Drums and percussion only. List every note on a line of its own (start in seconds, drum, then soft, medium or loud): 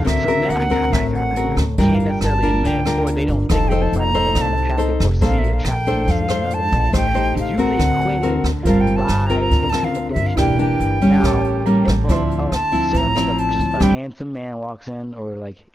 0.07 kick medium
0.07 cross-stick medium
0.07 closed hi-hat soft
0.29 closed hi-hat soft
0.50 closed hi-hat soft
0.71 kick soft
0.71 closed hi-hat soft
0.93 kick medium
0.93 cross-stick medium
0.93 closed hi-hat soft
1.15 closed hi-hat soft
1.36 closed hi-hat soft
1.57 kick soft
1.57 cross-stick medium
1.57 closed hi-hat soft
1.78 kick medium
1.78 closed hi-hat soft
2.00 closed hi-hat soft
2.21 cross-stick soft
2.21 closed hi-hat soft
2.43 kick soft
2.43 closed hi-hat soft
2.64 kick medium
2.64 closed hi-hat soft
2.85 cross-stick soft
2.85 closed hi-hat soft
3.06 closed hi-hat soft
3.28 kick soft
3.28 closed hi-hat soft
3.49 kick medium
3.49 cross-stick medium
3.49 closed hi-hat soft
3.71 closed hi-hat soft
3.93 closed hi-hat soft
4.14 kick soft
4.14 closed hi-hat soft
4.35 kick medium
4.35 cross-stick soft
4.35 closed hi-hat soft
4.57 closed hi-hat soft
4.79 closed hi-hat soft
5.00 kick soft
5.00 cross-stick soft
5.00 closed hi-hat soft
5.22 kick medium
5.22 closed hi-hat soft
5.44 closed hi-hat soft
5.64 cross-stick medium
5.64 closed hi-hat soft
5.86 kick soft
5.86 closed hi-hat soft
6.07 kick soft
6.07 closed hi-hat soft
6.28 cross-stick soft
6.28 closed hi-hat soft
6.50 closed hi-hat soft
6.72 kick soft
6.72 closed hi-hat soft
6.93 kick medium
6.93 cross-stick medium
6.93 closed hi-hat soft
7.16 closed hi-hat soft
7.37 closed hi-hat soft
7.58 kick soft
7.58 closed hi-hat soft
7.79 kick medium
7.79 cross-stick soft
7.79 closed hi-hat soft
8.01 closed hi-hat soft
8.23 closed hi-hat soft
8.44 kick soft
8.44 cross-stick medium
8.44 closed hi-hat soft
8.65 kick medium
8.65 closed hi-hat soft
8.87 closed hi-hat soft
9.08 cross-stick soft
9.08 closed hi-hat soft
9.30 kick soft
9.30 closed hi-hat soft
9.51 kick medium
9.51 closed hi-hat soft
9.72 cross-stick medium
9.72 closed hi-hat soft
9.94 closed hi-hat soft
10.16 kick soft
10.16 closed hi-hat soft
10.37 kick medium
10.37 cross-stick medium
10.37 closed hi-hat soft
10.59 closed hi-hat soft
10.80 closed hi-hat soft
11.02 kick soft
11.02 closed hi-hat soft
11.23 kick medium
11.23 cross-stick medium
11.23 closed hi-hat soft
11.44 closed hi-hat soft
11.66 closed hi-hat soft
11.87 kick soft
11.87 cross-stick medium
11.87 closed hi-hat soft
12.09 kick medium
12.09 closed hi-hat soft
12.31 closed hi-hat soft
12.52 cross-stick soft
12.52 closed hi-hat soft
12.73 kick soft
12.73 closed hi-hat soft
12.94 kick medium
12.94 closed hi-hat soft
13.16 cross-stick medium
13.16 closed hi-hat soft
13.38 closed hi-hat soft
13.59 kick soft
13.59 closed hi-hat soft
13.81 kick medium
13.81 cross-stick medium
13.81 closed hi-hat soft